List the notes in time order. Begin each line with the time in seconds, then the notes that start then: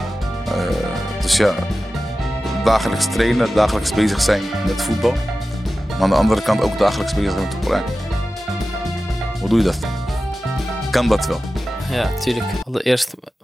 Already playing: F#1 G3 E4 G4 C5
0.09 muted clean electric guitar stroke, closed hi-hat
0.21 G1 A#3 G4 A#4 D5 F5, kick, closed hi-hat, muted conga, low conga
0.34 closed hi-hat
0.45 G1 A#4 D5 F5, closed hi-hat, tambourine, muted conga
0.59 A#4 D5 F5, closed hi-hat, high conga
0.70 muted clean electric guitar stroke, kick, snare, tambourine, muted conga, high conga
0.83 A#4 D5 F5, high conga
0.95 G1 A#4 D5 F5, closed hi-hat, tambourine, muted conga, low conga
1.08 muted clean electric guitar stroke, closed hi-hat
1.20 muted clean electric guitar stroke, muted fingered electric bass stroke, kick, closed hi-hat, tambourine
1.33 G2, muted clean electric guitar stroke, closed hi-hat
1.45 closed hi-hat, muted conga
1.57 F2, muted clean electric guitar stroke, closed hi-hat, high conga
1.70 G2, muted clean electric guitar stroke, kick, snare, tambourine
1.83 muted clean electric guitar stroke
1.94 D2 A#4 D5 F5, open hi-hat, tambourine, high conga, low conga
2.06 B1 A#4 D5 F5, closed hi-hat
2.18 C2 C4 G4 A#4 E5, kick, snare, low conga
2.43 C2 G4 A#4 E5, snare, tambourine, muted conga
2.56 G4 A#4 E5, high conga
2.68 muted clean electric guitar stroke, kick, snare, tambourine, muted conga, high conga
2.81 G4 A#4 E5, high conga
2.93 G2 G4 A#4 E5, snare, tambourine, muted conga, low conga
3.05 muted clean electric guitar stroke
3.17 muted clean electric guitar stroke, kick, snare, tambourine, muted conga
3.30 C3, muted clean electric guitar stroke, snare
3.43 snare, muted conga
3.55 C2, muted clean electric guitar stroke, snare, high conga
3.67 D2, muted clean electric guitar stroke, kick, snare, tambourine, muted conga
3.80 muted clean electric guitar stroke, snare
3.92 F#1 G4 A#4 E5, snare, tambourine, high conga, low conga
4.05 muted clean electric guitar stroke, snare
4.17 G1 D4 A#4 D5 F5, kick, crash, low conga
4.29 muted clean electric guitar stroke, closed hi-hat
4.42 muted clean electric guitar stroke, closed hi-hat, tambourine
4.52 G2 A#4 D5 F5, closed hi-hat, high conga
4.66 muted clean electric guitar stroke, kick, snare, tambourine, high conga
4.79 A#4 D5 F5, high conga
4.91 F2, muted clean electric guitar stroke, closed hi-hat, tambourine, low conga
5.03 muted clean electric guitar stroke, closed hi-hat
5.16 A#1, muted clean electric guitar stroke, kick, closed hi-hat, tambourine
5.28 A#4 D5 F5
5.40 A#1, muted clean electric guitar stroke, closed hi-hat, tambourine, muted conga
5.53 muted clean electric guitar stroke, closed hi-hat, high conga
5.65 D2, muted clean electric guitar stroke, kick, snare, tambourine
5.78 muted clean electric guitar stroke
5.89 B1 A#4 D5 F5, open hi-hat, tambourine, high conga, low conga
6.02 A#4 D5 F5, closed hi-hat
6.13 C2 E4 G4 A#4 E5, kick, closed hi-hat, muted conga, low conga
6.26 muted clean electric guitar stroke, closed hi-hat
6.39 muted clean electric guitar stroke, closed hi-hat, tambourine
6.51 C3 G4 A#4 E5, closed hi-hat, high conga
6.63 muted clean electric guitar stroke, kick, snare, tambourine, high conga
6.76 G4 A#4 E5, high conga
6.88 C2, muted clean electric guitar stroke, closed hi-hat, tambourine, muted conga, low conga
7.00 muted clean electric guitar stroke, closed hi-hat
7.12 D2, muted clean electric guitar stroke, kick, closed hi-hat, tambourine, muted conga
7.26 G4 A#4 E5, closed hi-hat
7.38 C2 G4 A#4, closed hi-hat, tambourine, muted conga
7.42 E5
7.50 F3 F4, muted clean electric guitar stroke, closed hi-hat, high conga
7.62 G3 G4, muted clean electric guitar stroke, kick, snare, tambourine, muted conga
7.70 A3 A4
7.75 A#3 G4 A#4 E5
7.87 F#1 C4 C5, muted clean electric guitar stroke, open hi-hat, tambourine, high conga, low conga
7.95 D4 D5
7.99 muted clean electric guitar stroke, closed hi-hat
8.03 E4 E5
8.11 G1 F4 A#4 D5 F5, kick, closed hi-hat, tambourine, muted conga, low conga
8.24 muted clean electric guitar stroke
8.36 muted clean electric guitar stroke, closed hi-hat, tambourine
8.48 G2 A#4 D5 F5, closed hi-hat, high conga
8.60 muted clean electric guitar stroke, kick, snare, tambourine, muted conga, high conga
8.73 A#4 D5 F5, high conga
8.85 F2, muted clean electric guitar stroke, closed hi-hat, tambourine, muted conga, low conga
8.97 muted clean electric guitar stroke, closed hi-hat
9.08 A#1, muted clean electric guitar stroke, kick, closed hi-hat, tambourine
9.21 A#4 D5 F5
9.34 A#1, muted clean electric guitar stroke, closed hi-hat, tambourine, muted conga
9.46 muted clean electric guitar stroke, closed hi-hat, high conga
9.59 D2, muted clean electric guitar stroke, kick, snare, tambourine
9.71 muted clean electric guitar stroke, closed hi-hat
9.83 B1 A#4 D5 F5, open hi-hat, tambourine, muted conga, high conga, low conga
9.95 A#4 D5 F5, closed hi-hat
10.07 C2 G4 A#4 E5 G5, kick, closed hi-hat, tambourine, muted conga, low conga
10.19 muted clean electric guitar stroke
10.32 muted clean electric guitar stroke, closed hi-hat, tambourine, muted conga
10.43 C3 G4 A#4 E5, closed hi-hat, high conga
10.56 muted clean electric guitar stroke, kick, snare, tambourine, high conga
10.68 G4 A#4 E5, closed hi-hat, high conga
10.81 C2, muted clean electric guitar stroke, closed hi-hat, tambourine, muted conga, low conga
10.94 muted clean electric guitar stroke, closed hi-hat
11.06 D2, muted clean electric guitar stroke, kick, closed hi-hat, tambourine, muted conga
11.19 G4 A#4 E5
11.31 C2, muted clean electric guitar stroke, closed hi-hat
11.43 muted clean electric guitar stroke, closed hi-hat, high conga
11.55 A#3 A#4, muted clean electric guitar stroke, kick, snare, tambourine, muted conga
11.63 C4 C5 E5
11.68 G4 A#4
11.72 D4 D5
11.78 F#1 E4 E5, muted clean electric guitar stroke, open hi-hat, tambourine, muted conga, high conga, low conga
11.89 F4 F5, muted clean electric guitar stroke, closed hi-hat
11.97 G4 G5
12.04 G1 G4 A4 A#4 F5 A5, kick, closed hi-hat, tambourine, muted conga, low conga
12.16 muted clean electric guitar stroke
12.28 muted clean electric guitar stroke, closed hi-hat, tambourine, muted conga
12.40 G2 G4 A#4 F5, closed hi-hat, high conga
12.53 muted clean electric guitar stroke, kick, snare, tambourine, high conga